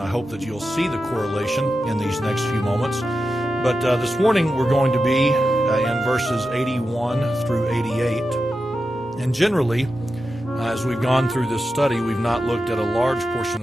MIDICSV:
0, 0, Header, 1, 3, 480
1, 0, Start_track
1, 0, Tempo, 808625
1, 1325, Time_signature, 3, 2, 24, 8
1, 3237, Tempo, 820793
1, 5157, Tempo, 865801
1, 6597, Tempo, 966184
1, 7077, Tempo, 1027397
1, 7670, End_track
2, 0, Start_track
2, 0, Title_t, "Cor anglais"
2, 0, Program_c, 0, 69
2, 364, Note_on_c, 0, 64, 66
2, 690, Note_on_c, 0, 67, 70
2, 699, Note_off_c, 0, 64, 0
2, 852, Note_on_c, 0, 72, 82
2, 861, Note_off_c, 0, 67, 0
2, 1088, Note_on_c, 0, 70, 66
2, 1097, Note_off_c, 0, 72, 0
2, 1206, Note_on_c, 0, 69, 66
2, 1214, Note_off_c, 0, 70, 0
2, 1315, Note_off_c, 0, 69, 0
2, 1318, Note_on_c, 0, 67, 80
2, 1550, Note_off_c, 0, 67, 0
2, 1556, Note_on_c, 0, 68, 68
2, 1671, Note_off_c, 0, 68, 0
2, 1678, Note_on_c, 0, 67, 71
2, 1787, Note_off_c, 0, 67, 0
2, 1791, Note_on_c, 0, 65, 75
2, 2505, Note_off_c, 0, 65, 0
2, 2516, Note_on_c, 0, 67, 67
2, 2636, Note_off_c, 0, 67, 0
2, 2646, Note_on_c, 0, 70, 71
2, 2754, Note_on_c, 0, 72, 88
2, 2763, Note_off_c, 0, 70, 0
2, 3466, Note_on_c, 0, 77, 81
2, 3475, Note_off_c, 0, 72, 0
2, 3710, Note_on_c, 0, 75, 69
2, 3719, Note_off_c, 0, 77, 0
2, 4038, Note_off_c, 0, 75, 0
2, 4191, Note_on_c, 0, 74, 78
2, 4416, Note_off_c, 0, 74, 0
2, 4428, Note_on_c, 0, 72, 69
2, 4553, Note_on_c, 0, 70, 65
2, 4562, Note_off_c, 0, 72, 0
2, 4671, Note_on_c, 0, 74, 73
2, 4679, Note_off_c, 0, 70, 0
2, 4903, Note_on_c, 0, 72, 70
2, 4912, Note_off_c, 0, 74, 0
2, 5030, Note_on_c, 0, 68, 63
2, 5039, Note_off_c, 0, 72, 0
2, 5160, Note_on_c, 0, 70, 60
2, 5169, Note_off_c, 0, 68, 0
2, 5395, Note_off_c, 0, 70, 0
2, 6109, Note_on_c, 0, 61, 60
2, 6427, Note_on_c, 0, 65, 60
2, 6435, Note_off_c, 0, 61, 0
2, 6591, Note_on_c, 0, 70, 68
2, 6599, Note_off_c, 0, 65, 0
2, 6899, Note_on_c, 0, 67, 57
2, 6907, Note_off_c, 0, 70, 0
2, 7068, Note_off_c, 0, 67, 0
2, 7071, Note_on_c, 0, 65, 65
2, 7670, Note_off_c, 0, 65, 0
2, 7670, End_track
3, 0, Start_track
3, 0, Title_t, "Grand piano"
3, 0, Program_c, 1, 0
3, 0, Control_c, 1, 64, 127
3, 0, Note_on_c, 1, 43, 51
3, 11, Note_on_c, 1, 50, 43
3, 123, Note_on_c, 1, 58, 44
3, 199, Note_off_c, 1, 50, 0
3, 242, Note_on_c, 1, 50, 41
3, 314, Note_off_c, 1, 58, 0
3, 358, Note_on_c, 1, 62, 44
3, 434, Note_off_c, 1, 50, 0
3, 487, Note_on_c, 1, 67, 46
3, 553, Note_off_c, 1, 62, 0
3, 608, Note_on_c, 1, 62, 44
3, 680, Note_off_c, 1, 67, 0
3, 733, Note_on_c, 1, 67, 42
3, 801, Note_off_c, 1, 62, 0
3, 859, Note_on_c, 1, 58, 43
3, 925, Note_off_c, 1, 67, 0
3, 982, Note_on_c, 1, 50, 41
3, 1047, Note_off_c, 1, 58, 0
3, 1104, Note_on_c, 1, 58, 41
3, 1167, Note_off_c, 1, 50, 0
3, 1217, Note_on_c, 1, 50, 42
3, 1285, Note_off_c, 1, 58, 0
3, 1306, Note_off_c, 1, 43, 0
3, 1330, Note_off_c, 1, 50, 0
3, 1333, Control_c, 1, 64, 0
3, 1333, Note_on_c, 1, 34, 55
3, 1426, Control_c, 1, 64, 127
3, 1448, Note_on_c, 1, 41, 43
3, 1563, Note_on_c, 1, 58, 45
3, 1631, Note_off_c, 1, 41, 0
3, 1681, Note_on_c, 1, 60, 44
3, 1747, Note_off_c, 1, 58, 0
3, 1800, Note_on_c, 1, 62, 42
3, 1866, Note_off_c, 1, 60, 0
3, 1913, Note_on_c, 1, 67, 45
3, 1986, Note_off_c, 1, 62, 0
3, 2036, Note_on_c, 1, 62, 46
3, 2105, Note_off_c, 1, 67, 0
3, 2160, Note_on_c, 1, 67, 45
3, 2229, Note_off_c, 1, 62, 0
3, 2286, Note_on_c, 1, 60, 44
3, 2353, Note_off_c, 1, 67, 0
3, 2402, Note_on_c, 1, 58, 44
3, 2477, Note_off_c, 1, 60, 0
3, 2522, Note_on_c, 1, 41, 40
3, 2594, Note_off_c, 1, 58, 0
3, 2647, Note_on_c, 1, 58, 41
3, 2713, Note_off_c, 1, 41, 0
3, 2739, Note_off_c, 1, 34, 0
3, 2761, Note_on_c, 1, 36, 58
3, 2762, Note_off_c, 1, 58, 0
3, 2770, Control_c, 1, 64, 0
3, 2871, Control_c, 1, 64, 127
3, 2888, Note_on_c, 1, 43, 41
3, 3002, Note_on_c, 1, 58, 44
3, 3072, Note_off_c, 1, 43, 0
3, 3125, Note_on_c, 1, 60, 41
3, 3190, Note_off_c, 1, 58, 0
3, 3242, Note_on_c, 1, 63, 44
3, 3312, Note_off_c, 1, 60, 0
3, 3369, Note_on_c, 1, 67, 45
3, 3430, Note_off_c, 1, 63, 0
3, 3486, Note_on_c, 1, 70, 48
3, 3553, Note_off_c, 1, 67, 0
3, 3610, Note_on_c, 1, 67, 44
3, 3672, Note_off_c, 1, 70, 0
3, 3723, Note_on_c, 1, 60, 43
3, 3795, Note_off_c, 1, 67, 0
3, 3849, Note_on_c, 1, 58, 40
3, 3912, Note_off_c, 1, 60, 0
3, 3962, Note_on_c, 1, 43, 37
3, 4035, Note_off_c, 1, 58, 0
3, 4083, Note_on_c, 1, 58, 38
3, 4152, Note_off_c, 1, 43, 0
3, 4174, Note_off_c, 1, 36, 0
3, 4200, Note_off_c, 1, 58, 0
3, 4205, Note_on_c, 1, 34, 53
3, 4206, Control_c, 1, 64, 0
3, 4293, Control_c, 1, 64, 127
3, 4320, Note_on_c, 1, 41, 40
3, 4440, Note_on_c, 1, 58, 42
3, 4508, Note_off_c, 1, 41, 0
3, 4561, Note_on_c, 1, 60, 43
3, 4627, Note_off_c, 1, 58, 0
3, 4682, Note_on_c, 1, 65, 42
3, 4747, Note_off_c, 1, 60, 0
3, 4801, Note_on_c, 1, 68, 43
3, 4867, Note_off_c, 1, 65, 0
3, 4909, Note_on_c, 1, 65, 44
3, 4988, Note_off_c, 1, 68, 0
3, 5030, Note_on_c, 1, 68, 43
3, 5104, Note_off_c, 1, 65, 0
3, 5153, Note_on_c, 1, 60, 40
3, 5225, Note_off_c, 1, 68, 0
3, 5272, Note_on_c, 1, 58, 37
3, 5344, Note_off_c, 1, 60, 0
3, 5391, Note_on_c, 1, 41, 34
3, 5463, Note_off_c, 1, 58, 0
3, 5516, Note_on_c, 1, 58, 38
3, 5582, Note_off_c, 1, 41, 0
3, 5611, Note_off_c, 1, 34, 0
3, 5630, Note_on_c, 1, 34, 51
3, 5631, Note_off_c, 1, 58, 0
3, 5639, Control_c, 1, 64, 0
3, 5730, Control_c, 1, 64, 127
3, 5749, Note_on_c, 1, 41, 35
3, 5864, Note_on_c, 1, 58, 38
3, 5939, Note_off_c, 1, 41, 0
3, 5991, Note_on_c, 1, 61, 37
3, 6057, Note_off_c, 1, 58, 0
3, 6107, Note_on_c, 1, 65, 37
3, 6182, Note_off_c, 1, 61, 0
3, 6233, Note_on_c, 1, 67, 40
3, 6300, Note_off_c, 1, 65, 0
3, 6351, Note_on_c, 1, 65, 38
3, 6425, Note_off_c, 1, 67, 0
3, 6477, Note_on_c, 1, 67, 34
3, 6546, Note_off_c, 1, 65, 0
3, 6603, Note_on_c, 1, 61, 36
3, 6665, Note_off_c, 1, 67, 0
3, 6712, Note_on_c, 1, 58, 35
3, 6782, Note_off_c, 1, 61, 0
3, 6827, Note_on_c, 1, 41, 30
3, 6900, Note_off_c, 1, 58, 0
3, 6950, Note_on_c, 1, 58, 31
3, 7024, Note_off_c, 1, 41, 0
3, 7050, Note_on_c, 1, 41, 43
3, 7055, Note_off_c, 1, 34, 0
3, 7056, Note_on_c, 1, 56, 29
3, 7063, Note_on_c, 1, 63, 31
3, 7065, Note_on_c, 1, 65, 31
3, 7075, Note_off_c, 1, 58, 0
3, 7083, Control_c, 1, 64, 0
3, 7195, Control_c, 1, 64, 127
3, 7670, Note_off_c, 1, 41, 0
3, 7670, Note_off_c, 1, 56, 0
3, 7670, Note_off_c, 1, 63, 0
3, 7670, Note_off_c, 1, 65, 0
3, 7670, End_track
0, 0, End_of_file